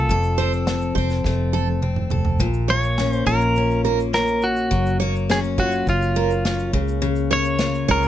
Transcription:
Already playing: A#3 F4 A4
0.09 F1 F2 A4, kick, shaker
0.23 shaker
0.38 C4 C5, shaker
0.53 shaker
0.67 A4, snare, shaker
0.82 shaker
0.95 F1 C4 C5, kick
1.10 snare, shaker
1.24 F1 A3, kick, snare
1.53 A4, high tom
1.82 C4, mid tom
1.96 mid tom
2.10 F1 A4, floor tom
2.25 floor tom
2.39 A#1 A#2, kick, shaker
2.54 shaker
2.68 A#3 C#5
2.83 shaker
2.98 C#4, snare, shaker
3.13 C5, shaker
3.26 A#1 F4 A#4 C#5, kick
3.41 shaker
3.56 C#4, shaker
3.71 shaker
3.85 A#3 A#4, shaker
4.00 shaker
4.14 C#4 A#4, snare, shaker
4.27 shaker
4.42 F#4, shaker
4.56 shaker
4.71 F#1 F#3, kick, shaker
4.86 shaker
5.00 A#3 C#5, shaker
5.16 shaker
5.29 C#4 G#4, snare, shaker
5.44 shaker
5.58 F4 F#4 C#5, kick
5.72 shaker
5.87 F#1 C#4 F4, kick, shaker
6.02 shaker
6.15 A#3 A#4, shaker
6.31 shaker
6.45 C#4, snare, shaker
6.59 shaker
6.73 C#2 C#3, kick
6.88 shaker
7.02 C#3, shaker
7.16 shaker
7.31 A#3 C#5
7.45 shaker
7.58 F4, snare, shaker
7.74 shaker
7.88 C#2 G#4 A#4 C#5, kick
8.02 shaker

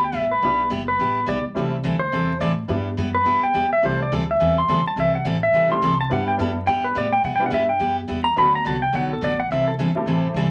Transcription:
Already playing: D2
0.04 G5
0.12 A1 G3 B3 E4 G4 E5
0.31 B4
0.42 B1 G3 B3 D4 E4 G4
0.70 F#1 G3 B3 E4 G4
0.88 B4
0.99 A1 G3 B3 E4 G4
1.26 B1 G3 B3 E4 G4 D5
1.44 muted upright bass stroke
1.55 C2 C3 E3 G3 A3 C4 E4 G4 A4
1.84 D2 C3 E3 G3 C4 E4 A4
1.99 C5
2.12 E2 C3 E3 G3 C4 E4 A4
2.40 A2 C3 E3 G3 C4 E4 A4 D5
2.68 G2 G3 B3 D4 E4 G4
2.97 F#2 G3 B3 E4 G4
3.14 B4
3.25 G2 G3 B3 E4 G4
3.43 G5, muted upright bass stroke
3.54 E2 G3 B3 E4 G4
3.73 E5
3.82 C2 C3 E3 G3 A3 C4 E4 G4 A4 C5
4.02 D5
4.12 D2 C3 E3 G3 C4 E4 A4
4.31 E5
4.40 E2 C3 E3 G3 C4 E4 A4
4.58 C6
4.68 D2 C3 E3 G3 C4 E4 A4
4.84 A5, muted upright bass stroke
4.96 C2 C3 E3 G3 C4 E4 A4 E5
5.15 F#5
5.25 A1 C3 E3 G3 C4 E4 A4
5.43 E5
5.52 B1 C3 E3 G3 C4 E4 A4
5.69 G3 A3 C4 E4 G4 C6
5.82 C2 C3 E3 G3 C4 E4 A4
6.01 A5
6.09 G2 G3 B3 D4 E4 G4 F#5
6.28 G5
6.37 F#2 G3 B3 D4 E4 G4 A4
6.66 G2 G3 B3 E4 G4 G5
6.84 B4
6.95 A2 G3 B3 E4 G4 D5
7.13 G5
7.24 B2 G3 B3 E4 G4 F#5
7.36 G3 B3 G5
7.40 D4 E4 G4
7.46 F#5
7.50 G2 G3 B3 E4 G4 E5
7.69 G5
7.79 F#2 G3 B3 E4 G4
8.08 E2 G3 B3 E4 G4
8.24 A#5
8.36 D2 D3 F#3 A3 B3 D4 F#4 A4 B5
8.55 A#5
8.64 C2 D3 F#3 B3 F#4 A4 A5
8.82 G5
8.93 B1 D3 F#3 B3 F#4 A4 F#5
9.13 A4
9.21 A1 D3 F#3 B3 F#4 A4 D5
9.40 F#5
9.51 C2 C3 E3 G3 C4 E4 A4 E5
9.68 A4
9.79 G1 C3 E3 G3 C4 E4 A4
9.95 A3 C4 E4 G4 A4, muted upright bass stroke
10.06 A1 C3 E3 G3 C4 E4 A4
10.34 C2 C3 E3 G3 C4 E4 A4

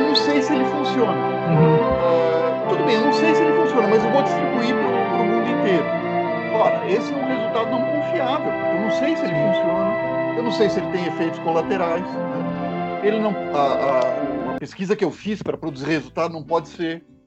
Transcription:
Already playing: C2 C3 G3 A3 C4 E4 G4 A4 A#4 C5 E5 A5
0.19 C4 E4 C5 E5
0.46 C2 C3 G3 E4 G4 C5 E5 G5
0.73 G3 C4 E4 C5 E5
1.01 C4 E4 G4 C5 E5
1.27 G3 C4 E4 C5 E5
1.52 C2 A#3 E4 G4 A#4 C5 E5 A#5
1.57 G4 A#5
1.80 C4 E4 C5 E5 C6
1.84 C6
2.07 E4 G4 C5 E5
2.35 C4 E4 C5 E5
2.62 D2 D3 F3 A3 D4 A4 D5 F5 A5
2.90 A3 D4 F4 D5 A5
3.16 F3 D4 A4 F5
3.44 A3 F4 D5 A5
3.71 D2 F3 G3 D4 G4 A4 D5 F5 G5
3.99 A3 F4 A4 D5 A5
4.25 F3 D4 F4 A4 D5 F5
4.53 A3 F4 A4 D5 A5
4.80 A#1 A#2 D3 F3 G3 A#3 D4 G4 F5 G5 A#5
5.08 F3 A#3 F4 D5 F5 D6
5.36 D3 F3 A#3 D4 D5 F5 A#5
5.40 D4
5.65 E3 A#3 E4 F4 A#4 D5 E5 D6
5.94 A#1 D3 F3 A#3 D4 D5 F5 A#5
5.99 F4
6.26 E3 A#3 E4 F4 A#4 D5 E5 D6
6.57 F3 D4 D5 F5 A#5
6.86 D3 A#3 D4 F4 A#4 D5 D6
7.16 C2 C3 E3 G3 E4 G4 E5 G5
7.49 G3 C4 E4 C5 E5
7.81 C4 E4 G4 E5 G5
8.11 C4 E4 G4 C5 E5
8.43 C2 E4 G4 C5 E5 G5
8.74 C4 E4 G4 C5 E5 A5
9.05 E4 G4 C5 E5 G5
9.35 C4 E4 G4 C5 E5 A#5
9.65 C2 C3 E4 G4 E5 G5 C6
9.97 G3 C4 E4 C5 E5 A#5
10.27 C4 E4 G4 E5 G5
10.57 C4 E4 G4 A5
10.62 C5 E5
10.88 C2 E4 G4 C5 G5
10.92 E5
11.19 C4 E4 G4 C5 E5 A5
11.50 C3 C4 E4 G4 C5 E5 G5
11.80 D3 C4 D4 E4 G4 C5 D5 E5 A#5
12.10 F2 C3 F3 A3 C4 A4 C5 D5 F5
12.40 D3 D4 F4 D5
12.68 F3 C4 F4 F5
12.97 E3 E4 A4 E5
13.25 F3 C4 F4 A4 C5 F5
13.54 E3 E4 A4 E5
13.83 C5
14.11 D3 D4 A4 D5
14.38 C3 F3 A3 C4 A4 C5 F5

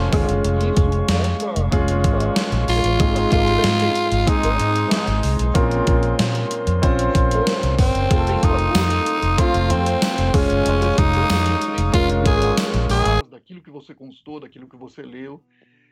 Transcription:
Already playing: A3 C#4 F4 A4 C5 F5 C6
0.12 G#3 C#4 F4 G#4 C#6, kick, open hi-hat
0.29 F#1, closed hi-hat
0.44 F1, closed hi-hat
0.61 closed hi-hat
0.77 F1, kick, closed hi-hat
0.92 closed hi-hat
1.08 F2, snare, closed hi-hat
1.24 closed hi-hat
1.40 closed hi-hat
1.56 F1, closed hi-hat
1.72 F1 G#3 C#4 F4 G#4, kick, closed hi-hat
1.88 closed hi-hat
2.04 G#1, kick, closed hi-hat
2.20 closed hi-hat
2.36 snare, closed hi-hat
2.52 A#1, closed hi-hat
2.68 A#1 F4, open hi-hat
2.84 A1, closed hi-hat
2.99 G#2 G#3 C4 D#4 G#4 D#5 C6, kick, closed hi-hat
3.16 closed hi-hat
3.32 G#1 F4, kick, closed hi-hat
3.47 closed hi-hat
3.64 G#2, snare, closed hi-hat
3.80 closed hi-hat
3.95 closed hi-hat
4.11 G#1, closed hi-hat
4.26 G#3 C4 D#4 G#4, kick, closed hi-hat
4.43 G#1, closed hi-hat
4.59 G#2, closed hi-hat
4.76 closed hi-hat
4.91 D#4, snare, closed hi-hat
5.07 G#1, closed hi-hat
5.23 C2, open hi-hat
5.39 B1, closed hi-hat
5.54 A#1 A#2 C4 C#4 F4 A#4 C5, kick, closed hi-hat
5.71 closed hi-hat
5.87 A#1, kick, closed hi-hat
6.03 closed hi-hat
6.19 A#2, snare, closed hi-hat
6.35 closed hi-hat
6.51 closed hi-hat
6.67 F2, closed hi-hat
6.82 A#1 C4 C#4 F4 C5, kick, closed hi-hat
6.99 closed hi-hat
7.15 A#1, kick, closed hi-hat
7.31 closed hi-hat
7.47 snare, closed hi-hat
7.63 C2, closed hi-hat
7.79 G1 C4, kick, open hi-hat
7.95 F#1, closed hi-hat
8.10 F1 A3 C4 F4 G#4 A4 F5, kick, closed hi-hat
8.17 A4
8.27 closed hi-hat
8.43 F1 D#4, kick, closed hi-hat
8.59 closed hi-hat
8.74 F2, snare, closed hi-hat, tambourine
8.90 closed hi-hat
9.06 closed hi-hat
9.22 F1, closed hi-hat
9.37 A3 C4 F4 C5, kick, closed hi-hat
9.54 F1, closed hi-hat
9.70 F2 C4, closed hi-hat
9.86 closed hi-hat
10.02 snare, closed hi-hat, tambourine
10.18 F1, closed hi-hat
10.33 F1 G#3 C#4 F4 G#4 C#6, kick, open hi-hat
10.50 F#1, closed hi-hat
10.66 F1, closed hi-hat
10.82 closed hi-hat
10.98 F1 D#4, kick, closed hi-hat
11.14 closed hi-hat
11.30 F2, snare, closed hi-hat, tambourine
11.46 closed hi-hat
11.62 closed hi-hat
11.78 F1, closed hi-hat
11.93 F1 G#3 C#4 F4 A#4, kick, closed hi-hat
12.09 closed hi-hat
12.26 G#1 G#4, kick, closed hi-hat
12.42 closed hi-hat
12.57 snare, closed hi-hat, tambourine
12.74 A#1, closed hi-hat
12.89 A#1 G#4, open hi-hat
13.05 A1, closed hi-hat

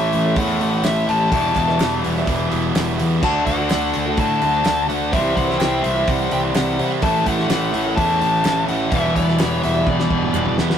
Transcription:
Already playing: A1 A2 E3 A3 C#4 E4 A4 C#5 E5
0.12 A1 A3 C#4 E4, open hi-hat
0.25 E4 A4 C#5 E5
0.36 E2 A2 E3 A3 C#4 E4 F#5, kick, open hi-hat
0.59 A1 A3 C#4 E4, open hi-hat
0.84 A1 E5, snare, clap, open hi-hat
1.06 A1 A3 C#4 E4 A5, open hi-hat
1.31 E1 E2 B2 E3 G3 B3 E4 G4 B4 D5 E5, kick, open hi-hat
1.55 E1 E3 G3 B3 E4, kick, clap, open hi-hat
1.67 G4 B4 D5 E5, snare
1.78 E1 E3 G3 B3 E4, snare, clap, open hi-hat
2.02 E1 E3 G3 B3 E4, open hi-hat
2.17 G4 B4 D5 E5
2.26 E1 E2 B2 E3 G3 B3 E4, kick, open hi-hat
2.50 E1 E3 G3 B3 E4, open hi-hat
2.75 E1, snare, clap, open hi-hat
2.98 E2 E3 G3 B3 E4, open hi-hat
3.22 D2 D3 A3 D4 F#4 A4 D5 F#5 A5, kick, crash
3.46 D2 D4 F#4 F#5, kick, open hi-hat
3.50 A3
3.58 F#4 A4 D5 F#5
3.70 D2 D3 A3 D4 F#4, snare, clap, open hi-hat
3.94 D2 D4 F#4, open hi-hat
3.98 A3
4.05 F#4 A4 D5 F#5
4.17 A2 D3 A3 D4 F#4 A5, kick, open hi-hat
4.42 D2 A3 D4 F#4, open hi-hat
4.65 D2, snare, clap, open hi-hat
4.89 D2 A3 D4 F#4 F#5, open hi-hat
5.11 C2 C3 E3 G3 C4 E4 G4 C5 E5, kick, open hi-hat
5.36 C2 G3 C4 E4 F#5, kick, open hi-hat
5.47 E4 G4 C5 E5, snare
5.58 C2 E3 G3 C4 G5, snare, clap, open hi-hat
5.62 E4
5.83 C2 G3 C4 E4 E5, open hi-hat
5.94 E4 G4 C5 E5
6.07 C2 C3 E3 G3 C4 E4 F#5, kick, open hi-hat
6.31 C2 G3 C4 E4 G5, open hi-hat
6.55 C2 F#5, snare, clap, open hi-hat
6.79 C3 G3 C4 E4, open hi-hat
7.02 A1 A2 E3 A3 C#4 E4 A4 C#5 E5 A5, kick, open hi-hat
7.25 A1 A3 C#4 E4 F#5, kick, open hi-hat
7.37 E4 A4 C#5 E5, snare
7.49 A1 E3 A3 C#4 E4, snare, clap, open hi-hat
7.73 A1 A3 C#4 E4, open hi-hat
7.85 E4 A4 C#5 E5
7.96 E2 A2 E3 A3 C#4 E4 A5, kick, open hi-hat
8.21 A1 A3 C#4 E4, open hi-hat
8.45 A1, snare, clap, open hi-hat
8.68 A1 A3 C#4 E4 F#5, open hi-hat
8.90 E1 E2 B2 E3 G3 G4 B4 D5 E5, kick, open hi-hat
8.94 B3 E4
9.15 E1 E3 G3 B3 E4 D5, kick, open hi-hat
9.27 G4 B4 D5 E5, snare
9.39 E1 E3 G3 B3 E4, snare, clap, open hi-hat
9.49 C#5
9.63 E1 E3 G3 B3 E4 E5, open hi-hat
9.74 G4 B4 D5 E5
9.86 E1 E2 B2 E3 G3 B3 E4 D5, kick, high tom
9.99 snare
10.10 E1 E3 G3 B3 E4, kick
10.22 mid tom
10.34 E1, clap, mid tom
10.46 mid tom
10.58 E2 E3 G3 B3 E4, snare
10.70 snare

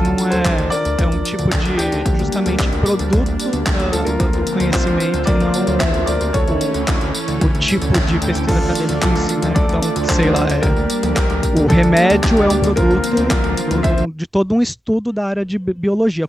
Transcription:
Already playing: F3 A3 D4 F4 A4 D5
0.05 D2, closed hi-hat, tambourine
0.18 closed hi-hat, tambourine
0.30 D2 A3 A4 C5, closed hi-hat, tambourine
0.45 C2, kick, clap, closed hi-hat, tambourine
0.58 D2, closed hi-hat, tambourine
0.70 A3 A#4 D5, tambourine
0.85 D2, closed hi-hat, tambourine
0.99 D2, kick, closed hi-hat, tambourine
1.12 D2, closed hi-hat, tambourine
1.25 F3 D4 F4 D5, closed hi-hat, tambourine
1.39 D2, closed hi-hat, tambourine
1.52 D2, kick, clap, closed hi-hat, tambourine
1.65 D2 A3 D4 F4 D5, closed hi-hat, tambourine
1.77 D2 D4 G4, closed hi-hat, tambourine
1.92 D2, closed hi-hat, tambourine
2.06 D2 G3 A#3 D4, kick, closed hi-hat, tambourine
2.19 D2, closed hi-hat, tambourine
2.32 closed hi-hat, tambourine
2.46 D2 A#3 D4 G4 D5, closed hi-hat, tambourine
2.59 C2, kick, clap, closed hi-hat, tambourine
2.72 D2, closed hi-hat, tambourine
2.86 A#3 D4 G4 D5, tambourine
2.99 D2, closed hi-hat, tambourine
3.13 D2, kick, closed hi-hat, tambourine
3.26 D2, closed hi-hat, tambourine
3.40 A#3 D4 G4 D5, closed hi-hat, tambourine
3.53 D2, closed hi-hat, tambourine
3.66 D2, kick, clap, closed hi-hat, tambourine
3.80 D2 A#3 D4 G4 D5, closed hi-hat, tambourine
3.92 D2 F4 A4, closed hi-hat, tambourine
4.05 D2 F4 A#4, closed hi-hat, tambourine
4.20 D2 D3 F3 A#3 C4 D4 F4, kick, closed hi-hat, tambourine
4.33 D2, closed hi-hat, tambourine
4.47 closed hi-hat, tambourine
4.60 D2 A#3 D4 F4 C5, closed hi-hat, tambourine
4.72 C2 F4 C5, kick, clap, closed hi-hat, tambourine
4.87 D2, closed hi-hat, tambourine
5.00 A#3 D4 F4, tambourine
5.13 D2, closed hi-hat, tambourine
5.26 D2 A#4 D5, kick, closed hi-hat, tambourine
5.40 D2, closed hi-hat, tambourine
5.54 A#3 D4 F4 C5, closed hi-hat, tambourine
5.67 D2, closed hi-hat, tambourine
5.79 D2 C5 E5, kick, clap, closed hi-hat, tambourine
5.94 D2 A#3 D4 F4 C5, closed hi-hat, tambourine
6.06 D2 A#4 D5, closed hi-hat, tambourine
6.21 D2, closed hi-hat, tambourine
6.33 D2 E3 A3 C#4 E4 A4 C#5, kick, closed hi-hat, tambourine
6.48 D2, closed hi-hat, tambourine
6.61 closed hi-hat, tambourine
6.74 D2 A3 C#4 E4 C#5, closed hi-hat, tambourine
6.88 D2, kick, clap, closed hi-hat, tambourine
7.01 D2, closed hi-hat, tambourine
7.14 A3 C#4 E4 C#5, tambourine
7.28 D2, closed hi-hat, tambourine
7.41 D2, kick, closed hi-hat, tambourine
7.55 D2, closed hi-hat, tambourine
7.68 closed hi-hat, tambourine
7.81 D2 A3 C#4 E4 E5, closed hi-hat, tambourine
7.95 D2, kick, clap, closed hi-hat, tambourine
8.08 D2, closed hi-hat, tambourine
8.22 D2 A3 C#4 E4 G5, closed hi-hat, tambourine
8.35 D2, closed hi-hat, tambourine
8.47 D2 F3 A3 D4 F4 A4 D5, kick, closed hi-hat, crash, tambourine
8.62 D2, tambourine
8.75 closed hi-hat, tambourine
8.89 D2 A3 D4 F4 D5, closed hi-hat, tambourine
9.01 C2 F4 A4, kick, clap, closed hi-hat, tambourine
9.15 D2, closed hi-hat, high tom, tambourine
9.29 A3 D4 F4 D5, closed hi-hat, tambourine
9.42 D2, closed hi-hat, high tom, tambourine
9.55 D2 A4 D5, kick, closed hi-hat, tambourine
9.69 D2, closed hi-hat, tambourine
9.82 A3 D4 F4 D5, closed hi-hat, tambourine
9.96 D2, closed hi-hat, tambourine
10.08 D2 A4 C5, kick, clap, closed hi-hat, tambourine
10.22 D2 A3 D4 F4 D5, closed hi-hat, high tom, tambourine
10.36 D2, closed hi-hat, tambourine
10.49 D2, closed hi-hat, tambourine
10.61 D2 G3 A#3 D4 G4 A#4 D5, kick, closed hi-hat, tambourine
10.76 D2, tambourine
10.90 closed hi-hat, tambourine
11.03 D2 A#3 D4 G4 D5, closed hi-hat, high tom, tambourine
11.15 C2 G4 A#4, kick, clap, closed hi-hat, tambourine
11.30 D2, closed hi-hat, high tom, tambourine
11.43 A#3 D4 G4 D5, kick, closed hi-hat, tambourine
11.56 D2, closed hi-hat, tambourine
11.69 D2 D4 A4, kick, closed hi-hat, tambourine
11.83 D2, closed hi-hat, tambourine
11.97 A#3 D4 G4 D5, closed hi-hat, tambourine
12.10 D2, closed hi-hat, tambourine
12.22 D2 D4 G4, kick, clap, closed hi-hat, tambourine
12.37 D2 A#3 D4 G4 D5, closed hi-hat, tambourine
12.50 D2, closed hi-hat, tambourine
12.64 D2, closed hi-hat, tambourine
12.76 D2 D3 F3 A#3 C4 D4 F4 A#4 C5, kick, closed hi-hat, tambourine
12.90 D2, tambourine
13.04 closed hi-hat, tambourine
13.17 D2 A#3 D4 F4 C5, closed hi-hat, tambourine
13.29 C2 F4 A#4, kick, clap, closed hi-hat, tambourine
13.44 D2, closed hi-hat, high tom, tambourine
13.57 A#3 D4 F4 C5, closed hi-hat, tambourine
13.71 D2, closed hi-hat, high tom, tambourine
13.83 D2 C5 E5, kick, closed hi-hat, tambourine
13.97 D2, closed hi-hat, tambourine

